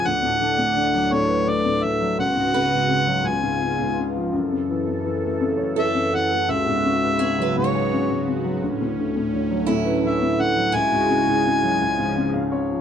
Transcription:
0.00 0.37 F3 medium
0.00 0.57 G#4 soft
0.00 0.77 B4 soft
0.05 2.16 D2 medium
0.05 2.15 D2 medium
0.05 2.16 A2 medium
0.05 2.16 D4 medium
0.05 1.14 F#5 medium
0.22 0.57 A2 soft
0.40 0.74 D3 soft
0.58 1.10 A2 soft
0.76 1.45 D3 medium
0.94 1.99 F#3 soft
1.12 1.64 A2 medium
1.12 1.51 C#5 medium
1.28 2.15 B4 medium
1.47 1.82 D3 soft
1.47 1.85 D5 medium
1.65 2.17 A2 soft
1.84 2.18 D3 medium
1.84 2.19 E5 medium
2.01 2.18 F#3 medium
2.18 3.22 C#2 medium
2.18 4.32 C#3 medium
2.18 4.32 B3 medium
2.18 3.25 F#4 medium
2.18 3.29 F#5 loud
2.36 2.71 G#2 soft
2.54 2.88 C#3 soft
2.54 3.58 B4 soft
2.73 3.24 G#2 soft
2.89 3.24 C#3 soft
3.07 3.25 F#3 soft
3.23 4.29 C#2 medium
3.23 4.32 F4 medium
3.27 4.07 G#5 medium
3.42 3.78 G#2 soft
3.60 3.96 C#3 soft
3.79 4.32 G#2 soft
3.98 4.32 C#3 soft
4.15 4.33 F3 soft
4.32 6.45 F#2 medium
4.32 6.43 F#2 medium
4.32 6.45 E3 medium
4.32 6.45 A4 medium
4.52 4.86 C#3 soft
4.69 5.03 E3 soft
4.87 5.39 C#3 soft
5.04 5.75 E3 soft
5.24 6.30 A3 soft
5.41 5.93 C#3 medium
5.57 6.44 C#5 soft
5.76 6.11 E3 medium
5.76 6.79 A4 soft
5.76 6.16 E5 medium
5.94 6.46 C#3 soft
6.12 6.47 E3 soft
6.12 6.52 F#5 loud
6.32 6.48 A3 soft
6.49 8.57 C#2 medium
6.49 8.59 C#3 medium
6.49 8.59 B3 medium
6.49 8.59 F#4 medium
6.49 7.56 E5 loud
6.66 7.01 G#2 medium
6.84 7.19 C#3 soft
7.03 7.55 G#2 soft
7.19 7.91 C#3 soft
7.19 8.92 G#4 medium
7.38 8.43 F#3 soft
7.38 9.12 B4 soft
7.57 8.09 G#2 medium
7.57 8.32 C#5 medium
7.64 9.32 C#5 soft
7.75 8.59 G#4 soft
7.93 8.26 C#3 medium
8.10 8.60 G#2 soft
8.28 8.61 C#3 soft
8.44 8.61 F#3 medium
8.61 10.70 D2 medium
8.61 10.69 D2 medium
8.61 10.70 A2 medium
8.61 10.70 C#4 medium
8.81 9.15 A2 soft
8.98 9.32 D3 soft
9.16 9.66 A2 soft
9.34 10.02 D3 soft
9.51 10.55 F#3 soft
9.66 10.20 A2 medium
9.66 10.71 E4 medium
9.85 10.70 B4 soft
10.04 10.37 D3 soft
10.04 10.42 E5 medium
10.22 10.72 A2 soft
10.38 10.72 D3 medium
10.38 10.76 F#5 loud
10.57 10.73 F#3 soft
10.72 11.77 C#2 medium
10.72 11.79 C#3 medium
10.72 12.81 G#3 medium
10.72 12.11 E4 medium
10.72 11.79 F#4 medium
10.72 12.53 G#5 loud
10.91 11.25 G#2 medium
11.09 11.43 C#3 soft
11.27 11.78 G#2 soft
11.45 11.79 C#3 soft
11.63 11.80 F#3 medium
11.80 12.81 C#2 medium
11.80 12.81 C#3 medium
11.80 12.81 F3 medium
11.98 12.32 G#2 soft
12.16 12.50 C#3 medium
12.16 12.32 G#5 medium
12.34 12.81 G#2 soft
12.34 12.50 F5 medium
12.52 12.81 C#3 medium
12.52 12.81 C#5 medium
12.70 12.81 F3 soft

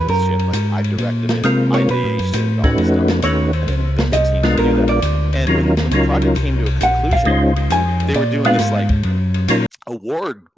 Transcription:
0.08 0.52 F#2 medium
0.08 0.81 A#4 medium
0.08 ride medium
0.39 ride soft
0.53 0.97 G#2 medium
0.53 hi-hat pedal medium
0.53 ride medium
0.84 ride soft
0.98 1.42 A#2 medium
0.98 ride medium
1.29 snare soft
1.29 ride soft
1.43 1.88 C3 medium
1.43 1.89 G#3 medium
1.43 1.89 A#3 soft
1.43 1.89 C4 soft
1.43 1.90 F4 soft
1.43 1.90 A#4 medium
1.43 hi-hat pedal soft
1.43 ride medium
1.74 1.88 C#5 medium
1.74 ride soft
1.89 2.04 B2 medium
1.89 2.61 B4 medium
1.89 ride soft
2.04 2.19 A2 medium
2.19 2.33 F#2 medium
2.19 ride soft
2.33 2.77 A2 medium
2.33 hi-hat pedal medium
2.33 ride medium
2.63 3.20 A3 medium
2.63 3.20 C#4 medium
2.63 3.21 D#4 medium
2.63 3.21 F#4 medium
2.63 3.21 B4 medium
2.63 kick medium
2.63 ride soft
2.78 3.22 F2 medium
2.78 ride medium
3.08 snare medium
3.08 ride soft
3.22 3.66 D#2 medium
3.22 3.51 A3 soft
3.22 3.51 C#4 soft
3.22 3.51 D#4 soft
3.22 3.51 F#4 soft
3.22 3.52 B4 medium
3.22 3.53 C#5 medium
3.22 hi-hat pedal medium
3.22 ride medium
3.53 4.13 C5 loud
3.53 ride soft
3.68 4.11 C#2 medium
3.68 ride medium
3.98 snare medium
3.98 ride soft
4.12 4.56 C2 medium
4.12 4.55 D#5 medium
4.12 hi-hat pedal medium
4.12 ride medium
4.43 4.99 G#3 medium
4.43 5.00 B3 medium
4.43 5.00 D4 medium
4.43 5.00 F4 medium
4.43 5.00 A#4 medium
4.43 snare soft
4.43 ride soft
4.57 5.01 A#1 medium
4.57 4.88 A#4 medium
4.57 ride medium
4.88 5.30 D5 medium
4.88 ride medium
5.02 5.46 D2 medium
5.02 hi-hat pedal soft
5.02 ride medium
5.33 ride soft
5.46 5.90 D#2 medium
5.46 5.74 F#3 medium
5.46 5.74 C#4 medium
5.46 5.75 D#4 medium
5.46 5.75 F4 medium
5.46 5.75 A#4 medium
5.46 ride medium
5.77 snare soft
5.77 ride soft
5.91 6.35 C#2 medium
5.91 6.37 F#3 medium
5.91 6.37 C#4 medium
5.91 6.37 D#4 medium
5.91 6.38 F4 medium
5.91 6.38 A#4 medium
5.91 hi-hat pedal medium
5.91 ride medium
6.22 ride soft
6.36 6.80 C2 medium
6.36 ride medium
6.66 ride medium
6.81 7.24 A#1 medium
6.81 7.12 F#5 medium
6.81 hi-hat pedal medium
6.81 ride medium
7.11 7.67 F5 medium
7.11 kick soft
7.11 ride soft
7.25 7.69 C#2 medium
7.25 7.53 G#3 medium
7.25 7.54 C#4 medium
7.25 7.54 D#4 medium
7.25 7.54 F4 medium
7.25 7.54 C5 medium
7.25 ride soft
7.56 ride soft
7.70 8.14 F2 medium
7.70 8.13 G#5 loud
7.70 hi-hat pedal medium
7.70 ride medium
8.00 ride medium
8.14 8.59 A#2 medium
8.14 8.45 D5 medium
8.14 ride medium
8.45 8.58 G#3 medium
8.45 8.59 B3 medium
8.45 8.59 D4 medium
8.45 8.59 F4 medium
8.45 8.60 B4 medium
8.45 8.88 F5 loud
8.45 ride medium
8.59 9.03 G#2 medium
8.59 snare soft
8.59 hi-hat pedal medium
8.59 ride medium
8.89 kick medium
8.89 ride soft
9.03 9.48 F#2 medium
9.03 ride medium
9.34 ride soft
9.48 9.66 A#2 medium
9.48 9.66 F#3 medium
9.48 9.66 C#4 medium
9.48 9.66 D#4 medium
9.48 9.66 F4 medium
9.48 9.66 A#4 medium
9.48 hi-hat pedal medium
9.48 ride medium

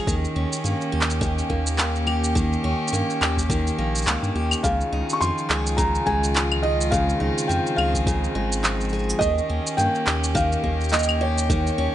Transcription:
0.00 0.14 C#3 medium
0.00 0.14 G#3 medium
0.00 6.88 C#4 medium
0.00 0.35 D#4 medium
0.00 0.14 G#4 medium
0.06 0.26 D#2 medium
0.06 11.94 D#3 medium
0.06 1.21 D#3 medium
0.06 4.60 G4 medium
0.06 kick loud
0.06 shaker medium
0.24 shaker soft
0.36 0.46 D#2 loud
0.36 2.64 C#4 medium
0.53 shaker medium
0.64 0.74 G2 medium
0.64 1.48 A#3 medium
0.64 shaker soft
0.81 shaker soft
0.92 1.43 D#2 medium
0.92 2.05 G4 medium
1.01 clap medium
1.10 shaker medium
1.21 2.35 D#3 medium
1.21 kick loud
1.21 shaker soft
1.38 shaker soft
1.50 2.57 D#2 medium
1.50 1.77 A#3 medium
1.50 kick medium
1.67 shaker medium
1.78 2.91 A#3 medium
1.78 clap medium
1.78 shaker medium
1.96 shaker soft
2.07 3.20 G4 medium
2.07 claves medium
2.24 shaker medium
2.35 3.49 D#3 medium
2.35 kick loud
2.35 shaker medium
2.53 shaker soft
2.64 2.74 D#2 medium
2.64 4.92 C#4 medium
2.88 shaker medium
2.93 3.03 G2 medium
2.93 3.77 A#3 medium
2.93 shaker medium
3.10 shaker soft
3.21 3.71 D#2 loud
3.21 4.34 G4 medium
3.21 clap medium
3.21 claves medium
3.37 kick medium
3.37 shaker medium
3.50 5.21 D#3 medium
3.50 kick loud
3.50 shaker medium
3.67 shaker soft
3.79 4.07 A#1 medium
3.79 4.06 A#3 medium
3.95 shaker medium
3.97 shaker soft
4.02 shaker soft
4.04 shaker soft
4.06 4.17 C#2 medium
4.06 4.70 A#3 medium
4.06 clap medium
4.06 shaker soft
4.08 shaker medium
4.23 4.31 G2 medium
4.23 shaker soft
4.35 4.55 D#2 medium
4.35 4.71 G4 medium
4.51 claves medium
4.51 shaker medium
4.63 4.83 C#2 loud
4.63 5.77 C#3 medium
4.63 9.18 F4 medium
4.63 5.16 F5 loud
4.63 kick loud
4.63 shaker medium
4.81 shaker soft
4.92 5.03 C#2 medium
4.92 7.20 D#4 medium
5.10 5.20 C#6 medium
5.10 shaker medium
5.21 5.31 F2 medium
5.21 6.33 F3 medium
5.21 5.80 C6 loud
5.21 shaker medium
5.38 shaker soft
5.50 5.99 C#2 medium
5.50 6.62 G#4 medium
5.50 clap medium
5.67 shaker medium
5.77 6.91 C#3 medium
5.77 6.07 A#5 medium
5.77 kick loud
5.77 shaker soft
5.95 shaker soft
6.06 7.14 C#2 loud
6.06 8.34 G#3 medium
6.06 6.65 G#5 medium
6.06 kick medium
6.24 shaker medium
6.34 7.48 F3 medium
6.34 clap medium
6.34 shaker medium
6.52 claves medium
6.62 7.77 G#4 medium
6.62 6.93 D#5 medium
6.81 shaker medium
6.91 8.06 C#3 medium
6.91 9.19 C4 medium
6.91 7.51 F5 loud
6.91 kick loud
6.91 shaker soft
7.09 shaker soft
7.20 7.31 C#2 medium
7.20 9.49 D#4 medium
7.38 shaker medium
7.47 7.60 F2 medium
7.47 8.63 F3 medium
7.47 7.78 G5 medium
7.47 shaker soft
7.67 shaker soft
7.76 8.28 C#2 loud
7.76 8.92 G#4 medium
7.76 8.30 F5 medium
7.76 claves medium
7.94 kick medium
7.94 shaker medium
8.07 9.28 C#3 medium
8.07 kick loud
8.07 shaker soft
8.24 shaker soft
8.35 9.14 G#1 medium
8.35 9.27 G#3 medium
8.52 shaker medium
8.64 9.20 F3 medium
8.64 clap medium
8.64 shaker soft
8.81 shaker soft
8.84 shaker soft
8.89 9.28 G#4 medium
8.89 shaker soft
8.94 shaker soft
8.99 shaker soft
9.03 shaker soft
9.10 shaker medium
9.19 9.40 D#2 loud
9.19 10.34 D#3 medium
9.19 11.48 C#4 medium
9.19 11.94 G4 medium
9.19 9.79 D#5 loud
9.19 kick loud
9.19 shaker soft
9.38 shaker soft
9.49 9.60 D#2 medium
9.49 11.78 C#4 medium
9.67 shaker medium
9.77 9.88 G2 medium
9.77 10.62 A#3 medium
9.77 10.37 G5 loud
9.77 shaker soft
9.95 shaker soft
10.07 10.57 D#2 loud
10.07 11.20 G4 medium
10.07 clap medium
10.24 shaker medium
10.35 11.49 D#3 loud
10.35 10.94 F5 loud
10.35 kick loud
10.35 shaker soft
10.52 shaker soft
10.64 11.71 D#2 medium
10.64 10.91 A#3 medium
10.64 kick medium
10.81 shaker soft
10.84 shaker soft
10.89 11.94 A#3 medium
10.89 11.22 D#5 medium
10.89 clap medium
10.89 shaker soft
10.93 shaker medium
10.99 shaker soft
11.03 shaker medium
11.09 claves medium
11.09 shaker soft
11.21 11.94 G4 medium
11.21 11.94 C#5 medium
11.38 shaker medium
11.50 11.94 D#3 medium
11.50 11.94 C#5 medium
11.50 kick loud
11.50 shaker soft
11.67 shaker soft
11.78 11.88 D#2 medium
11.78 11.94 C#4 medium

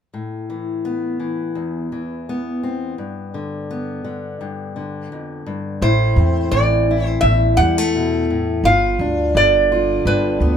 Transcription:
0.14 1.55 A2 soft
0.50 1.18 E3 soft
0.85 2.29 B3 soft
1.20 1.91 E3 soft
1.55 2.97 E2 soft
1.92 2.94 E3 soft
2.29 3.70 B3 soft
2.63 2.94 C4 soft
2.98 4.40 G2 soft
3.34 4.03 D3 soft
3.71 5.78 B3 soft
4.04 4.75 D3 soft
4.41 5.11 G2 soft
4.76 5.82 D3 soft
5.12 5.46 F2 soft
5.46 5.82 G2 soft
5.82 6.15 A1 medium
5.82 7.23 A2 medium
5.82 6.88 E4 medium
5.82 6.51 C5 medium
6.16 6.50 E2 medium
6.16 7.24 C4 soft
6.51 7.19 A1 medium
6.51 8.61 E3 medium
6.51 7.06 D5 medium
6.91 8.65 E4 soft
7.06 7.20 C5 medium
7.21 7.56 A1 medium
7.21 7.55 E5 medium
7.25 8.65 E2 soft
7.57 8.60 E2 medium
7.57 7.78 G3 soft
7.57 8.24 F#5 medium
7.78 8.65 A3 soft
7.95 8.30 B2 soft
8.30 8.65 A2 medium
8.64 8.98 G1 medium
8.64 10.05 G2 medium
8.64 9.71 F4 medium
8.64 9.38 F5 medium
8.99 9.33 D2 medium
8.99 10.06 D4 soft
9.35 10.02 G1 medium
9.35 10.57 D3 medium
9.35 10.03 D5 medium
9.72 10.57 F4 medium
10.05 10.39 G1 medium
10.05 10.57 G2 medium
10.05 10.57 D4 soft
10.05 10.57 B4 medium
10.40 10.57 D2 medium
10.40 10.57 B3 soft

